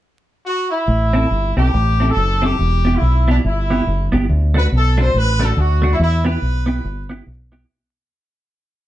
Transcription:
0.45 F#4
0.71 E4
0.88 A1
1.13 C4 E4 A4
1.31 G1
1.56 B1 C4 E4 G4 A4
1.73 A1
2.00 C4 E4 A4
2.09 A4
2.16 F#1
2.42 C4 E4 G4 A4
2.59 E1
2.85 B3 E4 G4
2.95 E4
3.01 B1
3.28 B3 D4 E4 G4
3.44 G1 E4
3.70 B3 E4 G4
3.87 F#1
4.12 G1 B3 E4 G4
4.29 D2
4.54 A3 D4 F#4 B4
4.72 B1 A4
4.97 A3 D4 F#4 C5
5.14 A1 B4
5.40 A3 D4 F#4 A4
5.57 D2 F#4
5.82 A3 D4 F#4
5.93 E4
5.99 E2 E4
6.24 B3 E4 G4 B4
6.42 B1
6.66 B3 E4 G4
6.84 G1
7.10 B3 E4 G4
7.26 B1
7.52 B3 E4 G4

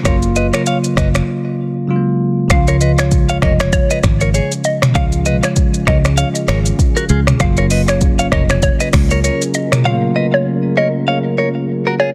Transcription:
0.03 F#1 C#3 F#3 A#3 A#4 C#5, finger snap, kick, cross-stick, shaker
0.08 F4
0.22 shaker
0.36 B4 D#5, shaker
0.54 A#4 C#5, finger snap, cross-stick, shaker
0.66 C#5 F5, shaker
0.84 shaker
0.97 F#1 B4 D#5, finger snap, kick, cross-stick, shaker
1.15 finger snap, cross-stick, shaker
1.88 C#3 F#3 G#3 F4
1.96 A#3
2.48 C#2 C#3 F3 G#3 C#4 F4 G#4 F5, finger snap, kick, cross-stick, shaker
2.53 F4
2.67 A#4 C#5, shaker
2.81 B4 D#5, shaker
2.98 C#5, finger snap, cross-stick, shaker
3.11 kick, shaker
3.29 C#5 F5, shaker
3.42 F1 A#4 C#5 D#5, finger snap, kick, cross-stick
3.60 C#5, finger snap, cross-stick, shaker
3.73 C#5, kick, shaker
3.91 B4 D#5, shaker
4.03 G#1, finger snap, kick, cross-stick, shaker
4.21 A#4 C#5, shaker
4.34 G#4 C#5, shaker
4.52 shaker
4.64 D#5, shaker
4.82 finger snap, cross-stick, mid tom, shaker
4.93 C#2 C#3 F3 G#3 C#5 F5, finger snap, kick, cross-stick, shaker
4.98 F4
5.12 shaker
5.26 B4 D#5, shaker
5.43 C#5, finger snap, cross-stick, shaker
5.56 kick, shaker
5.74 shaker
5.87 C#2 A#4 C#5 D#5, finger snap, kick, cross-stick
6.05 finger snap, cross-stick, shaker
6.18 C#5 F5, shaker
6.35 shaker
6.48 G#1 A#4 C#5, finger snap, cross-stick, shaker
6.66 shaker
6.79 kick, shaker
6.97 F#4 A#4, shaker
7.09 C#2 F4 G#4, shaker
7.27 finger snap, cross-stick, mid tom, shaker
7.38 F#1 C#3 F#3 A#3 A#4 F5, finger snap, kick, cross-stick, shaker
7.43 F4
7.57 A#4 C#5, shaker
7.70 B4 D#5, open hi-hat, shaker
7.88 C#5, finger snap, cross-stick, shaker
8.01 kick, shaker
8.19 C#5 F5, shaker
8.32 F1 A#4 C#5 D#5, finger snap, kick, cross-stick
8.49 C#5, finger snap, cross-stick, shaker
8.62 C#5, kick, shaker
8.80 B4 D#5, shaker
8.93 C#2, finger snap, kick, cross-stick, open hi-hat, shaker
9.11 A#4 C#5, shaker
9.24 A#4 C#5, shaker
9.42 shaker
9.54 D#5, shaker
9.72 finger snap, cross-stick, mid tom, shaker
9.83 C#3 F#3 A3 C#5 F5
9.88 F4
9.93 A#3
10.16 B4 D#5
10.34 C#5
10.77 A#4 C#5 D#5
11.08 C#5 F5
11.38 A#4 C#5
11.87 F#4 A#4
12.00 F4 G#4 C#5

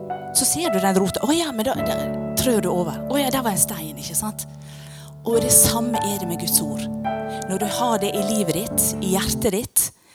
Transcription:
Already playing: G1 G3 D4 F#4 B4 E5
0.10 F#5
0.65 E5
1.74 D2 F#3 D4 E4
1.78 C#5 E5
2.95 D5
5.33 D2 A4 D5
5.94 A2 F#5 A5
6.52 D4
7.05 A4 E5 G5
7.61 E4 D5 F#5
8.15 D4 C5 E5
8.70 D2
9.24 C3

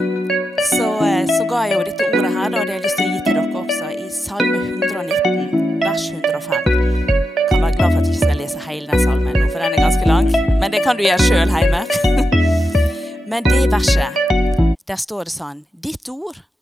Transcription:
Already playing: F#3 B3 D4 F#4
0.30 C#5
0.58 D5
0.72 F#3 B3 D4 F#4 F#5
1.00 E3 A3 C#4 E4
1.29 E5
1.71 D5
1.99 C#5
2.13 F#3 B3 D4 F#4 B4
2.56 C#5
2.84 D5
2.98 F#3 B3 D4 F#4 F#5
3.26 G#3 B3 D4 E4 E5
3.69 D5
4.40 F#3 B3 D4 F#4 B4
4.82 C#5
5.11 D5
5.25 F#3 B3 D4 F#4 F#5
5.53 E3 A3 C#4 E4
5.82 E5
6.24 D5
6.52 C#5
6.66 B1 F#3 B3 D4 F#4 B4
7.08 F#1 C#5
7.37 D5
7.51 F#1 F#3 B3 D4 F#4 F#5
7.79 E2 G#3 B3 D4 E4 E5
8.22 D2 D5
8.92 B1 F#3 B3 D4 F#4 B4
9.35 G#1 C#5
9.63 D5
9.77 F#1 F#3 B3 D4 F#4 F#5
10.06 A1 E3 A3 C#4 E4
10.34 E5
10.48 G#1
10.77 D5
11.05 C#5
11.19 B1 F#3 B3 D4 F#4 B4
11.62 F#1 C#5
11.90 D5
12.04 F#1 F#3 B3 D4 F#4 F#5
12.32 E2 G#3 B3 D4 E4 E5
12.75 D2 D5
13.45 B1 F#3 B3 D4 F#4 B4
13.88 G#1 C#5
14.16 D5
14.30 F#1 F#3 B3 D4 F#4 F#5
14.59 A1 E3 A3 C#4 E4

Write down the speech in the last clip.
så, så, ga jeg jo dette ordet her, og det har jeg lyst til å gi til dere også. I Salme 119, vers 105. Kan være glad for at jeg ikke skal lese hele den salmen nå, for den er ganske lang. Men det kan du gjøre sjøl hjemme. Men det verset der står det sånn Ditt ord